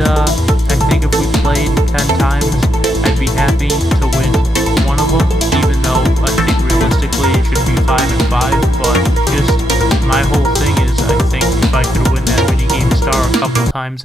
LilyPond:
<<
  \new Staff \with { instrumentName = "Synth arpeggio sound" } { \time 4/4 \key a \phrygian \tempo 4 = 140 a16 a'16 e'16 r16 a'16 r16 a16 a'16 e'16 r16 a'16 r16 a16 a'16 e'16 r16 | a'16 r16 a16 a'16 e'16 r16 a'16 r16 a16 a'16 e'16 r16 a'16 r16 a16 a'16 | e'16 r16 a'16 r16 a16 a'16 e'16 r16 a'16 r16 a16 a'16 e'16 r16 a'16 r16 | a16 a'16 e'16 r16 a'16 r16 a16 a'16 e'16 r16 a16 r16 a'16 r16 e'16 a16 |
bes'16 r16 bes16 bes'16 g'16 r16 bes'16 r16 bes16 bes'16 g'16 r16 bes'16 r16 bes16 bes'16 | g'16 r16 bes'16 r16 bes16 bes'16 g'16 r16 bes'16 r16 bes16 bes'16 g'16 r16 bes'16 r16 | bes16 bes'16 g'16 r16 bes'16 r16 bes16 bes'16 g'16 r16 bes'16 r16 bes16 bes'16 g'16 r16 | bes'16 r16 bes16 bes'16 g'16 r16 bes'16 r16 bes16 bes'16 gis16 r16 bes16 r16 bes16 r16 | }
  \new Staff \with { instrumentName = "Synth stab" } { \time 4/4 \key a \phrygian r2 r8 <e c' a'>16 r4 r16 | r8. <e c' a'>16 r4. <e c' a'>4.~ | <e c' a'>2~ <e c' a'>8 <e c' a'>16 r4 r16 | r8. <e c' a'>16 r4. r16 <e c' a'>8 r8. |
r2 r8 <f des' bes'>16 r4 r16 | r8. <f des' bes'>16 r4. <f des' bes'>4.~ | <f des' bes'>2~ <f des' bes'>8 <f des' bes'>16 r4 r16 | r8. <f des' bes'>16 r2. | }
  \new Staff \with { instrumentName = "Synth drone" } { \clef bass \time 4/4 \key a \phrygian <a, e'>1~ | <a, e'>1~ | <a, e'>1~ | <a, e'>1~ |
<a, e'>1~ | <a, e'>1~ | <a, e'>1~ | <a, e'>1 | }
  \new Staff \with { instrumentName = "Analog synth bass" } { \clef bass \time 4/4 \key a \phrygian r16 a,,16 a,,16 e,16 r8 a,,16 a,,16 r16 a,,16 a,,16 a,,16 r8 a,,16 g,,16 | r16 a,,16 a,,16 e,16 r8 a,,16 a,,16 r16 a,,16 a,,16 a,,16 r8 a,,16 g,,16 | r16 a,,16 a,,16 e,16 r8 a,,16 a,,16 r16 a,,16 a,,16 a,,16 r8 a,,16 g,,16 | r16 a,,16 a,,16 e,16 r8 a,,16 a,,16 r16 a,,16 a,,16 a,,16 r8 g,,16 a,,16 |
r16 bes,,16 bes,,16 f,16 r8 bes,,16 bes,,16 r16 bes,,16 bes,,16 bes,,16 r8 bes,,16 gis,,16 | r16 bes,,16 bes,,16 f,16 r8 bes,,16 bes,,16 r16 bes,,16 bes,,16 bes,,16 r8 bes,,16 gis,,16 | r16 bes,,16 bes,,16 f,16 r8 bes,,16 bes,,16 r16 bes,,16 bes,,16 bes,,16 r8 bes,,16 gis,,16 | r16 bes,,16 bes,,16 f,16 r8 bes,,16 bes,,16 r16 bes,,16 bes,,16 bes,,16 r8 bes,16 bes,,16 | }
  \new DrumStaff \with { instrumentName = "Drums" } \drummode { \time 4/4 <hh bd>16 hh16 <hho cymr>16 hh16 <hh bd>16 hh16 <hho cymr toml>16 <hh toml>16 <hh bd>16 hh16 <hho cymr>16 hh16 <hh bd sn>16 <hh toml>16 <hho cymr>16 <hh toml>16 | <hh bd>16 hh16 <hho cymr>16 hh16 <hh bd>16 hh16 <hho cymr toml>16 <hh toml>16 <hh bd>16 hh16 <hho cymr>16 hh16 <hh bd sn>16 <hh toml>16 <hho cymr>16 <hh toml>16 | <hh bd>16 hh16 <hho cymr>16 hh16 <hh bd>16 hh16 <hho cymr toml>16 <hh toml>16 <hh bd>16 hh16 <hho cymr>16 hh16 <hh bd sn>16 <hh toml>16 <hho cymr>16 <hh toml>16 | <hh bd>16 hh16 <hho cymr>16 hh16 <hh bd>16 hh16 <hho cymr toml>16 <hh toml>16 <hh bd>16 hh16 <hho cymr>16 hh16 <hh bd sn>16 <hh toml>16 <hho cymr>16 <hh toml>16 |
<hh bd>16 hh16 <hho cymr>16 hh16 <hh bd>16 hh16 <hho cymr toml>16 <hh toml>16 <hh bd>16 hh16 <hho cymr>16 hh16 <hh bd sn>16 <hh toml>16 <hho cymr>16 <hh toml>16 | <hh bd>16 hh16 <hho cymr>16 hh16 <hh bd>16 hh16 <hho cymr toml>16 <hh toml>16 <hh bd>16 hh16 <hho cymr>16 hh16 <hh bd sn>16 <hh toml>16 <hho cymr>16 <hh toml>16 | <hh bd>16 hh16 <hho cymr>16 hh16 <hh bd>16 hh16 <hho cymr toml>16 <hh toml>16 <hh bd>16 hh16 <hho cymr>16 hh16 <hh bd sn>16 <hh toml>16 <hho cymr>16 <hh toml>16 | <hh bd>16 hh16 <hho cymr>16 hh16 <hh bd>16 hh16 <hho cymr toml>16 <hh toml>16 <hh bd>16 hh16 <hho cymr>16 hh16 <hh sn>16 <hh toml>16 <hho cymr>16 <hh toml>16 | }
>>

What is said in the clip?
uh I think if we played 10 times, I'd be happy to win one of them, even though I think realistically it should be 5 and 5. But just my whole thing is I think if I could win that minigame star a couple times